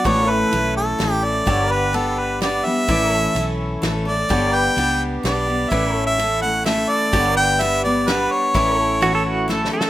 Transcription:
0.04 fingered electric bass A1, steel-string acoustic guitar A2 E3 A3 C#4 A4, pedal steel guitar F#4 B4 D5, harmonica C#5, kick, ride
0.28 pedal steel guitar E4 A4 C#5, harmonica B4
0.52 fingered electric bass B1, steel-string acoustic guitar E3 A3 C#4 A4, ride
0.77 harmonica A4
0.99 fingered electric bass A1, steel-string acoustic guitar E3 A3 C#4 A4, snare, ride
1.13 harmonica G4
1.24 harmonica D5
1.46 fingered electric bass G1, steel-string acoustic guitar G2 D3 G3 B3 D4 G4, pedal steel guitar G4 A4, kick, ride
1.50 pedal steel guitar C#5
1.70 harmonica B4, pedal steel guitar B4 D5
1.93 steel-string acoustic guitar G3 B3 D4 G4, harmonica A4, ride
2.19 harmonica B4
2.40 steel-string acoustic guitar G3 B3 D4 G4, harmonica D5, snare, ride
2.64 steel-string acoustic guitar G3 B3 D4 G4, harmonica E5
2.88 fingered electric bass A1, steel-string acoustic guitar A2 E3 A3 C#4 A4, pedal steel guitar E4 B4 D5, kick, ride
3.11 pedal steel guitar A4 C#5
3.35 fingered electric bass B1, steel-string acoustic guitar E3 A3 C#4 A4, ride
3.82 fingered electric bass A1, steel-string acoustic guitar E3 A3 C#4 A4, snare, ride
4.05 steel-string acoustic guitar A3 C#4 A4, harmonica D5
4.29 fingered electric bass G1, steel-string acoustic guitar G2 D3 G3 B3 D4 G4, pedal steel guitar G4 A4 C#5, kick, ride
4.53 pedal steel guitar B4 D5, harmonica G5
4.76 fingered electric bass C#2, steel-string acoustic guitar G3 B3 D4 G4, ride
5.23 fingered electric bass B1, steel-string acoustic guitar G3 B3 D4 G4, harmonica D5, snare, ride
5.47 steel-string acoustic guitar G3 B3 D4 G4
5.70 fingered electric bass A1, steel-string acoustic guitar A2 E3 A3 C#4 A4, pedal steel guitar E4 B4 D5, harmonica E5, kick, ride
5.94 pedal steel guitar A4 C#5
6.06 harmonica E5
6.18 steel-string acoustic guitar E3 A3 C#4 A4, ride
6.41 steel-string acoustic guitar A3 C#4 A4, harmonica F#5
6.64 steel-string acoustic guitar E3 A3 C#4 A4, harmonica E5, snare, ride
6.89 harmonica D5
7.12 fingered electric bass G1, steel-string acoustic guitar G2 D3 G3 B3 D4 G4, pedal steel guitar G4 A4 C#5, kick, ride
7.36 pedal steel guitar B4 D5, harmonica G5
7.59 steel-string acoustic guitar G3 B3 D4 G4, harmonica E5, ride
7.83 steel-string acoustic guitar G3 B3 D4 G4, harmonica D5
8.07 steel-string acoustic guitar G3 B3 D4 G4, harmonica B4, snare, ride
8.32 harmonica C#5
8.54 fingered electric bass A1, steel-string acoustic guitar A2 E3 A3 C#4 A4, pedal steel guitar E4 B4 D5, kick, ride
8.77 pedal steel guitar A4 C#5
9.01 steel-string acoustic guitar E3 A3 C#4 A4, pedal steel guitar F#4, ride
9.15 pedal steel guitar A4
9.27 pedal steel guitar F#4
9.48 steel-string acoustic guitar E3 A3 C#4 A4, pedal steel guitar A4, snare
9.65 snare
9.71 steel-string acoustic guitar A3 C#4 A4, pedal steel guitar A4
9.81 snare

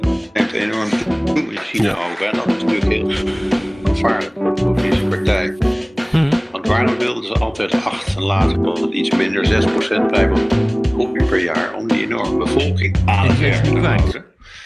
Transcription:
0.01 tine electric piano F#3 B3, kick, open hi-hat
0.06 tine electric piano E4
0.23 closed hi-hat
0.38 snare, closed hi-hat
0.59 snare
0.73 closed hi-hat
0.91 snare, closed hi-hat
1.06 upright bass D2, tine electric piano F#3 B3, snare
1.10 tine electric piano E4
1.25 tine electric piano F#3 B3, closed hi-hat
1.29 tine electric piano E4
2.33 snare
2.46 tine electric piano F#3 B3, snare
2.50 tine electric piano E4
2.68 snare
2.78 tine electric piano G3, closed hi-hat
2.83 upright bass E2, tine electric piano D4, kick
2.87 tine electric piano F#4
3.16 closed hi-hat
3.51 snare, closed hi-hat
3.85 upright bass E2, tine electric piano G3 D4, kick, closed hi-hat
3.89 tine electric piano E4
4.04 tine electric piano G3 D4, snare
4.09 tine electric piano F#4
4.21 closed hi-hat
4.37 tine electric piano G3
4.41 tine electric piano D4
4.46 tine electric piano F#4
4.57 upright bass B1, closed hi-hat
4.77 snare
4.92 upright bass G2, snare, closed hi-hat
5.11 closed hi-hat
5.27 kick, closed hi-hat
5.61 tine electric piano A3 B3, kick, open hi-hat
5.65 tine electric piano F#4
5.81 closed hi-hat
5.97 snare, closed hi-hat
6.32 snare, closed hi-hat
6.65 upright bass G2, tine electric piano A3 B3, closed hi-hat
6.70 tine electric piano F#4
6.84 tine electric piano A3 B3, snare
6.89 tine electric piano F#4
7.00 closed hi-hat
7.35 kick, closed hi-hat
7.55 closed hi-hat
7.71 snare, closed hi-hat
7.92 snare
8.06 upright bass G2, closed hi-hat
8.36 tine electric piano A3 B3
8.41 upright bass F2, tine electric piano E4, kick, closed hi-hat
8.46 tine electric piano G4
8.76 closed hi-hat
9.11 snare, closed hi-hat
9.44 upright bass F2, tine electric piano A3 B3 E4, kick, closed hi-hat
9.48 tine electric piano G4
9.63 tine electric piano A3 B3 E4, snare
9.67 tine electric piano G4
9.81 closed hi-hat
9.95 tine electric piano A3 B3
10.02 tine electric piano E4 G4
10.15 upright bass C2, closed hi-hat
10.35 snare
10.50 upright bass A2, snare, closed hi-hat
10.69 closed hi-hat
10.84 kick, closed hi-hat
11.18 tine electric piano C4 E4, kick, open hi-hat
11.23 tine electric piano F#4
11.39 closed hi-hat
11.55 snare, closed hi-hat
11.90 snare, closed hi-hat
12.22 upright bass D2, tine electric piano C4 E4, closed hi-hat
12.27 tine electric piano F#4
12.41 tine electric piano C4 E4
12.45 tine electric piano F#4, snare
12.60 upright bass F#2, closed hi-hat
12.95 upright bass F#2, kick, closed hi-hat
13.13 closed hi-hat
13.29 upright bass A1, snare, closed hi-hat
13.51 snare
13.62 tine electric piano C4 E4, closed hi-hat
13.67 tine electric piano F#4
13.95 tine electric piano G3, kick, closed hi-hat
14.00 upright bass E2, tine electric piano D4
14.04 tine electric piano F#4

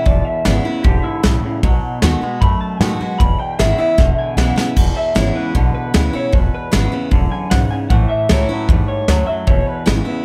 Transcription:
0.06 upright bass E1, steel-string acoustic guitar E2, clean electric guitar E2 B2 D5, kick, open hi-hat
0.25 clean electric guitar E5, muted upright bass stroke
0.44 upright bass G#1, clean electric guitar E2 C#3 D5, steel-string acoustic guitar E3 G#3 B3 E4, snare, open hi-hat
0.64 clean electric guitar E2 C#3 B4, steel-string acoustic guitar B3 E4
0.83 upright bass E1, clean electric guitar E2 D3 G4, steel-string acoustic guitar G#2, kick, open hi-hat
1.03 clean electric guitar E4, muted upright bass stroke
1.23 upright bass B1, clean electric guitar E2 C#3, steel-string acoustic guitar A2, snare, open hi-hat
1.44 clean electric guitar E2 C#3, muted upright bass stroke
1.63 upright bass B1, steel-string acoustic guitar B2, clean electric guitar B2 F#3, kick, open hi-hat
1.83 muted upright bass stroke
2.02 upright bass D#2, clean electric guitar B2 G#3, steel-string acoustic guitar D#3 A3 B3 F#4, snare
2.21 clean electric guitar B2 G#3, steel-string acoustic guitar B3 F#4, muted upright bass stroke
2.41 upright bass F#2, steel-string acoustic guitar F#2, clean electric guitar B2 A3 B5, kick, open hi-hat
2.61 clean electric guitar A5, muted upright bass stroke
2.80 upright bass A2, clean electric guitar B2 G#3 G5, steel-string acoustic guitar D#3 A3 B3 F#4, snare, open hi-hat
3.00 clean electric guitar B2 G#3, steel-string acoustic guitar B3 F#4, muted upright bass stroke
3.19 upright bass E1, clean electric guitar E2 B2 B5, steel-string acoustic guitar E2, kick, open hi-hat
3.40 clean electric guitar G5, muted upright bass stroke
3.59 upright bass G#1, clean electric guitar E2 C#3 E5, steel-string acoustic guitar E3 G#3 B3 E4, snare, open hi-hat
3.78 clean electric guitar E2 C#3 E5, steel-string acoustic guitar B3 E4, muted upright bass stroke
3.98 upright bass E1, clean electric guitar E2 D3, steel-string acoustic guitar B2, kick, snare
4.18 clean electric guitar G#5
4.36 upright bass B1, clean electric guitar E2 C#3 F#5, steel-string acoustic guitar E3 G#3 B3 E4, snare
4.56 clean electric guitar E2 C#3 G#5, steel-string acoustic guitar B3 E4, muted upright bass stroke, snare
4.76 upright bass E1, steel-string acoustic guitar E2, clean electric guitar E2 B2, kick, crash
4.97 clean electric guitar E5
5.15 upright bass G#1, clean electric guitar E2 C#3 C#5, steel-string acoustic guitar E3 G#3 B3 E4, snare
5.35 clean electric guitar E2 C#3 B4
5.55 upright bass B1, clean electric guitar E2 D3, steel-string acoustic guitar B2, kick, open hi-hat
5.75 clean electric guitar B4, muted upright bass stroke
5.94 upright bass D2, clean electric guitar E2 C#3, steel-string acoustic guitar E3 G#3 B3 E4, snare
6.13 clean electric guitar E2 C#3 C#5, steel-string acoustic guitar B3 E4
6.32 upright bass E1, steel-string acoustic guitar E2, clean electric guitar E2 B2 B4, kick, open hi-hat
6.54 clean electric guitar B4, muted upright bass stroke
6.72 upright bass G#1, clean electric guitar E2 C#3, steel-string acoustic guitar E3 G#3 B3 E4, snare, open hi-hat
6.92 clean electric guitar E2 C#3, steel-string acoustic guitar B3 E4, muted upright bass stroke
7.11 upright bass E1, clean electric guitar E2 D3, steel-string acoustic guitar F#2, kick, open hi-hat
7.32 clean electric guitar G#5, muted upright bass stroke
7.50 upright bass B1, clean electric guitar E2 C#3 F#5, steel-string acoustic guitar G#2, snare, open hi-hat
7.71 clean electric guitar E2 C#3 G#5, muted upright bass stroke
7.90 upright bass A1, steel-string acoustic guitar A2, clean electric guitar A2 E3 F#5, kick, open hi-hat
8.09 clean electric guitar E5, muted upright bass stroke
8.29 upright bass C#2, clean electric guitar A2 F#3 C#5, steel-string acoustic guitar E3 A3 C#4 E4, snare
8.49 clean electric guitar A2 F#3 B4, steel-string acoustic guitar C#4 E4, muted upright bass stroke
8.69 upright bass E2, steel-string acoustic guitar G#2, clean electric guitar A2 G3, kick, open hi-hat
8.88 clean electric guitar C#5, muted upright bass stroke
9.08 upright bass D2, steel-string acoustic guitar F#2, clean electric guitar A2 F#3, snare, open hi-hat
9.27 clean electric guitar A2 F#3 E5
9.47 upright bass E1, steel-string acoustic guitar E2, clean electric guitar E2 B2 C#5, kick, open hi-hat
9.67 clean electric guitar B4, muted upright bass stroke
9.86 upright bass G#1, clean electric guitar E2 C#3, steel-string acoustic guitar E3 G#3 B3 E4, snare, open hi-hat
10.05 clean electric guitar E2 C#3, steel-string acoustic guitar B3 E4

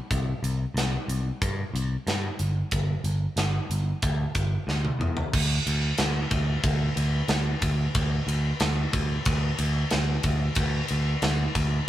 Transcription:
0.11 picked electric bass C2, kick, closed hi-hat
0.43 picked electric bass C2, closed hi-hat
0.74 picked electric bass C2, snare, closed hi-hat
1.08 picked electric bass C2, closed hi-hat
1.42 picked electric bass G2, kick, closed hi-hat
1.74 picked electric bass C2, closed hi-hat
2.07 picked electric bass G2, snare, closed hi-hat
2.39 picked electric bass G1, closed hi-hat
2.71 picked electric bass G1, kick, closed hi-hat
3.04 picked electric bass G1, closed hi-hat
3.36 picked electric bass G1, snare, closed hi-hat
3.70 picked electric bass G1, closed hi-hat
4.02 picked electric bass D2, kick, closed hi-hat
4.35 picked electric bass G1, kick, closed hi-hat
4.67 picked electric bass D2, snare
4.85 high tom
4.99 picked electric bass E2, mid tom
5.17 floor tom
5.33 picked electric bass D2, kick, crash
5.67 picked electric bass D2, ride
5.98 picked electric bass D2, snare, ride
6.31 picked electric bass D2, kick, ride
6.63 picked electric bass D2, kick, ride
6.96 picked electric bass D2, ride
7.28 picked electric bass D2, snare, ride
7.62 picked electric bass D2, kick, ride
7.95 picked electric bass D2, kick, ride
8.27 picked electric bass D2, ride
8.60 picked electric bass D2, snare, ride
8.93 picked electric bass D2, kick, ride
9.25 picked electric bass D2, kick, ride
9.58 picked electric bass D2, ride
9.90 picked electric bass D2, snare, ride
10.23 picked electric bass D2, kick, ride
10.55 picked electric bass D2, kick, ride
10.88 picked electric bass D2, ride
11.22 picked electric bass D2, snare, ride
11.55 picked electric bass D2, kick, ride

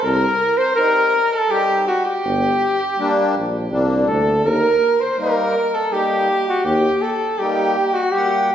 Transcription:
0.01 tuba C2, cornet A#4, violin A#4
0.58 cornet C5, violin C5
0.75 accordion G3 C4 D#4, cornet A#4, violin A#4
1.33 cornet A4, violin A4
1.50 accordion G3 C4 D#4, violin G4, cornet G4
1.87 cornet F#4, violin F#4
2.05 violin G4, cornet G4
2.24 tuba G1
2.97 accordion G3 A#3 D4
3.34 tuba A#1
3.71 tuba C2, accordion G3 A#3 D4
4.08 tuba D2, cornet A4, violin A4
4.44 tuba D#2, cornet A#4, violin A#4
5.00 cornet C5, violin C5
5.13 violin C5
5.18 accordion G3 A#3 D#4, cornet A#4, violin A#4
5.74 cornet A4, violin A4
5.91 accordion G3 A#3 D#4, cornet G4, violin G4
6.49 cornet F#4
6.65 tuba D#2, cornet G4, violin G4
7.02 cornet A4, violin A4
7.38 accordion G3 A#3 D#4, cornet G4, violin G4
7.94 cornet F#4, violin F#4
8.11 accordion G3 A#3 F#5, cornet G4, violin G4

